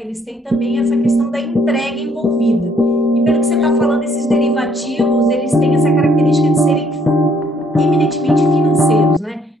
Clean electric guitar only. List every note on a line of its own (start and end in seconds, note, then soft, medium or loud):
0.51 1.00 A#3 medium
0.51 1.01 G4 medium
0.51 1.01 C5 medium
0.51 1.01 D5 medium
1.05 1.21 A#3 medium
1.05 1.21 G4 medium
1.05 1.21 C5 medium
1.05 1.22 D5 medium
1.55 1.74 A#3 medium
1.55 1.75 G4 medium
1.55 1.75 C5 medium
1.55 1.75 D5 medium
2.24 2.53 A#3 medium
2.24 2.53 G4 medium
2.24 2.53 C5 medium
2.24 2.53 D5 medium
2.78 3.24 A#3 medium
2.78 3.24 G4 medium
2.78 3.25 C5 medium
2.78 3.25 D5 medium
3.27 3.77 A#3 medium
3.27 3.77 G4 medium
3.27 3.77 C5 medium
3.27 3.77 D5 medium
3.81 3.97 A#3 medium
3.81 3.97 G4 medium
3.81 3.97 C5 medium
3.81 3.98 D5 medium
4.30 4.50 A#3 medium
4.30 4.50 G4 medium
4.30 4.50 C5 medium
4.30 4.51 D5 medium
4.99 5.28 A#3 medium
4.99 5.28 G4 medium
4.99 5.29 C5 soft
4.99 5.29 D5 medium
5.53 6.00 D#3 medium
5.53 6.00 D4 medium
5.53 6.00 F4 medium
5.53 6.00 G4 medium
6.03 6.52 D#3 medium
6.03 6.53 D4 medium
6.03 6.53 F4 medium
6.03 6.53 G4 medium
6.56 6.72 D#3 medium
6.56 6.73 D4 medium
6.56 6.73 F4 medium
6.56 6.73 G4 medium
7.06 7.26 D#3 medium
7.06 7.26 D4 medium
7.06 7.26 F4 medium
7.06 7.26 G4 medium
7.75 8.04 D#3 medium
7.75 8.04 D4 medium
7.75 8.05 F4 medium
7.75 8.05 G4 medium
8.28 8.75 D#3 medium
8.28 8.76 D4 medium
8.28 8.76 F4 medium
8.28 8.76 G4 medium
8.78 9.17 D#3 medium
8.78 9.17 D4 medium
8.78 9.17 F4 medium
8.78 9.17 G4 medium